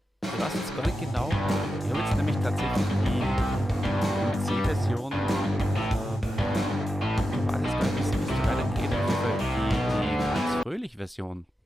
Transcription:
0.23 snare
0.39 snare
0.54 snare
0.85 muted overdriven electric guitar stroke, muted picked electric bass stroke, kick, open hi-hat
1.17 kick, open hi-hat
1.32 G1 G2, kick
1.49 snare, open hi-hat
1.64 G1 G2
1.81 open hi-hat
1.96 A1 A2
2.11 G1 G2, kick, open hi-hat
2.28 G1 G2
2.44 open hi-hat
2.59 B1 B2
2.75 G1 G2, snare, open hi-hat
2.91 G1 G2
3.06 G1 G2, kick, open hi-hat
3.22 C2 C3
3.38 kick, open hi-hat
3.53 G1 G2
3.70 kick, open hi-hat
3.85 G1 G2, kick
4.01 snare, open hi-hat
4.33 G1 G2, open hi-hat
4.49 G2 G3
4.64 G1 G2, kick, open hi-hat
4.97 open hi-hat
5.12 G1 G2
5.28 snare, open hi-hat
5.45 G1 G2
5.59 G1 G2, kick, open hi-hat
5.75 A1 A2
5.91 muted picked electric bass stroke, muted overdriven electric guitar stroke, kick, open hi-hat
6.23 kick, open hi-hat
6.39 G1 G2, kick
6.55 snare, open hi-hat
6.70 G1 G2
6.86 open hi-hat
7.02 A1 A2
7.18 G1 G2, kick, open hi-hat
7.34 G1 G2
7.49 open hi-hat
7.65 B1 B2
7.81 G1 G2, snare, open hi-hat
7.98 G1 G2
8.12 G1 G2, kick, open hi-hat
8.29 C2 C3
8.44 kick, open hi-hat
8.61 G1 G2
8.76 kick, snare, open hi-hat
8.92 G1 G2, kick
9.07 snare, open hi-hat
9.39 C2 C3, open hi-hat
9.71 B1 B2, kick, snare
9.88 snare
10.03 D2 D3
10.19 snare
10.35 E2 E3, snare

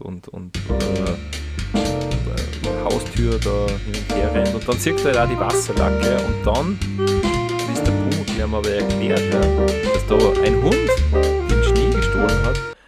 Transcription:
0.54 G1, ride
0.69 G3 C4 F4 A#4 D5, kick
0.80 hi-hat pedal, ride
0.95 ride
1.06 D2, ride
1.33 hi-hat pedal, ride
1.58 G1, ride
1.74 A#3 D#4 A4 D5 F5, snare
1.84 F1, hi-hat pedal, ride
2.01 ride
2.11 A#1, ride
2.37 D2, hi-hat pedal, ride
2.53 ride
2.63 G1 F3 A#3 D#4 A4 C5, ride
2.90 hi-hat pedal, ride
3.05 muted upright bass stroke, ride
3.15 A#1, ride
3.31 ride
3.42 hi-hat pedal, ride
3.67 G1, ride
3.94 hi-hat pedal, ride
4.09 A#3 D#4 A4 D5 F5, ride
4.20 D2
4.35 G3 C4 F4 A#4 D5
4.45 hi-hat pedal, ride
4.61 muted upright bass stroke, ride
4.71 G1, ride
4.88 G4
4.98 hi-hat pedal, ride
5.13 F1 F4, ride
5.24 A#1
5.37 D#4 F4
5.50 G4, hi-hat pedal, ride
5.66 A#4, ride
5.76 D2 G3 C4 F4 A#4 D5, ride
6.01 G3 C4 F4 A#4 D5, hi-hat pedal, ride
6.18 ride
6.28 G2
6.44 kick
6.55 hi-hat pedal, ride
6.81 G2, ride
6.98 G4
7.07 hi-hat pedal, ride
7.16 F2
7.23 D2 F4, snare, ride
7.33 A#2, ride
7.49 F4, ride
7.59 hi-hat pedal, ride
7.68 C#4
7.75 D#3 A#3 D4 A4 D5 F5, ride
7.85 G2, ride
8.11 hi-hat pedal, ride
8.27 muted upright bass stroke, snare, ride
8.37 D2
8.64 hi-hat pedal, ride
8.79 G3 C4 F4 A#4 D5, muted upright bass stroke, ride
8.89 G2, ride
9.09 A4
9.16 hi-hat pedal, ride
9.32 G3 C4 F4 G4 A#4 D5, ride
9.41 D2, ride
9.57 G3 C4 F4 G4 A#4 D5
9.68 A4, hi-hat pedal, ride
9.83 C5, muted upright bass stroke, snare, ride
9.94 G1, ride
10.08 A3 D4 G4 C5 D#5
10.20 hi-hat pedal, ride
10.35 D2 G4, ride
10.46 A#1, ride
10.61 G4
10.71 A4, hi-hat pedal, ride
10.87 C5, ride
10.97 D2, ride
11.12 A3 D4 G4 C5 D#5
11.23 hi-hat pedal, ride
11.40 F4
11.49 A#1 A#4, ride
11.67 G4
11.75 hi-hat pedal, ride
11.91 A#4, ride
12.01 G1, ride
12.18 A#3 D#4 A4 D5 F5
12.28 F1, hi-hat pedal, ride
12.44 ride
12.55 ride

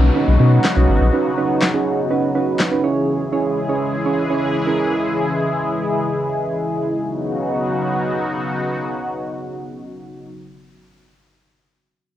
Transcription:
Already playing: B1 C#3 F#3 B3 D#4 F#4, downlifter
0.15 C#4 D#4 F#4 B4
0.28 B1
0.40 B2 C#4 D#4 F#4 B4
0.64 snare, clap
0.76 B1 C#4 D#4 F#4 B4
0.88 G#1
1.01 A#1
1.12 C#4 D#4 F#4 B4
1.37 C#4 D#4 F#4 B4
1.62 snare, clap
1.74 C#4 D#4 F#4 G#4
2.10 C#4 D#4 F#4 B4
2.35 C#4 D#4 F#4 B4
2.59 snare, clap
2.71 C#4 D#4 F#4 B4
2.83 E3 G#3 C#4 E4 G#4 C#5
3.32 C#4 E4 G#4 C#5
3.69 C#4 E4 G#4 C#5
4.05 C#4 E4 G#4 C#5
4.30 C#4 E4 G#4 C#5
4.66 C#4 E4 G#4 A#4
6.98 C#3 F#3 B3 D#4 F#4

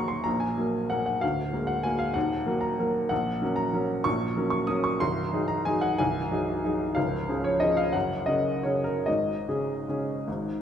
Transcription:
Already playing: D#1 D#2 F#3 A#3 A#4 A#5 C6 C#6
0.08 C6
0.24 A#1 A#2 A#5
0.40 G#5
0.57 F#3 A#3 A#4
0.90 F#3 A#3 A#4 F#5
1.06 F#5
1.21 D1 D2 F5
1.53 G#3 A#3 A#4
1.67 F#5
1.83 G#3 A#3 A#4 G#5
1.99 F5
2.14 D#1 D#2 F#5
2.46 F#3 A#3 A#4
2.61 A#5
2.79 F#3 A#3 A#4
3.09 A#1 A#2 F#5
3.42 F#3 C#4 A#4
3.56 A#5
3.73 F#3 C#4 A#4
4.04 A#1 A#2 C#6
4.36 F#3 C#4 A#4
4.50 C#6
4.67 F#3 C#4 A#4 D#6
4.84 C#6
5.00 C1 C2 C6
5.33 F#3 D#4 G#4
5.48 A#5
5.65 F#3 D#4 G#4 G#5
5.81 F#5
5.98 C1 C2 G#5
6.31 F#3 D#4 G#4
6.64 F#3 D#4 G#4
6.95 C#1 C#2 F5
7.28 F3 C#4 G#4
7.44 C#5
7.60 F3 C#4 G#4 D#5
7.77 F5
7.93 F#1 F#2 F#5
8.26 C#3 C#4 A#4 D#5
8.63 C#3 C#4 A#4 C#5
8.84 A#4
9.06 G#1 G#2 D#5
9.48 C#3 C#4 G#4
9.88 C#3 C#4 G#4
10.28 G#1 G#2

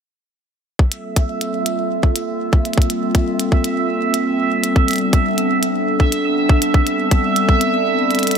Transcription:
0.79 G3 A#3 C4 F4 A4 E5, kick
0.92 closed hi-hat
1.16 kick, closed hi-hat
1.41 closed hi-hat
1.66 closed hi-hat
2.03 kick
2.16 closed hi-hat
2.53 kick
2.65 closed hi-hat
2.73 closed hi-hat
2.78 kick
2.82 closed hi-hat
2.90 closed hi-hat
3.15 kick, closed hi-hat
3.40 closed hi-hat
3.52 kick
3.64 closed hi-hat
4.14 closed hi-hat
4.51 B3 D4
4.64 closed hi-hat
4.76 kick
4.88 closed hi-hat
4.91 closed hi-hat
4.93 closed hi-hat
4.96 closed hi-hat
4.98 closed hi-hat
5.13 kick, closed hi-hat
5.38 closed hi-hat
5.63 closed hi-hat
6.00 kick
6.12 closed hi-hat
6.49 kick
6.62 closed hi-hat
6.74 kick
6.87 closed hi-hat
7.11 kick, closed hi-hat
7.36 closed hi-hat
7.49 kick
7.61 closed hi-hat
8.11 closed hi-hat
8.15 closed hi-hat
8.19 closed hi-hat
8.23 closed hi-hat
8.27 closed hi-hat
8.31 closed hi-hat

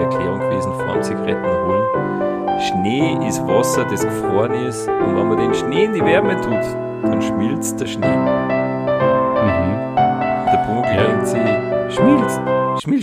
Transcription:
Already playing: C3 C5
0.15 B4
0.40 C5
0.79 B4
0.94 G3 E4 G4 A4
1.31 B4
1.44 C5
1.69 C5
1.94 D3 G3 B3 F4 B4
2.21 D5
2.48 G5
3.00 C3 E3 C4 E4
3.48 C5
3.74 B4
4.00 A2 A4
4.23 G4
4.49 A4
4.88 G4
5.00 E3 C4 E4 F4
5.37 G4
5.50 A4
5.75 A4
5.99 B2 G#3 D4 E4 G#4
6.25 B4
6.51 E5
7.03 A2 A3 C4 E4
8.02 C3 G3 C4 E4 E5
8.26 D5
8.50 E5
8.87 D5
9.00 C3 A3 C4 E4 C5
9.36 D5
9.48 E5
9.97 C3 A3 D4 F#5
10.21 E5
10.47 F#5
10.84 E5
10.97 B2 G3 D4 G4 D5
11.35 E5
11.46 E5
11.72 D5
11.97 C3 G3 E4 G4 C5
12.21 B4
12.47 C5

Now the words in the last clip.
Erklärung gewesen vorm Zigaretten holen. Schnee ist Wasser, das gefroren ist, und wenn man den Schnee in die Wärme tut, dann schmilzt der Schnee. Mhm. Und der Pumuckl ja. denkt sich, schmilzt, schmil,